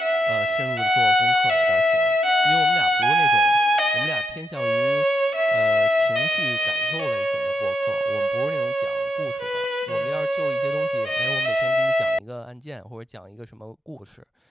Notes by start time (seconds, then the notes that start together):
0.03 E5
0.79 F#5
1.50 E5
2.26 F#5
3.02 G#5
3.79 D#5
4.57 C#5
5.35 E5
6.16 D#5
7.04 C#5
9.42 B4
9.91 C#5
11.08 D#5
11.46 E5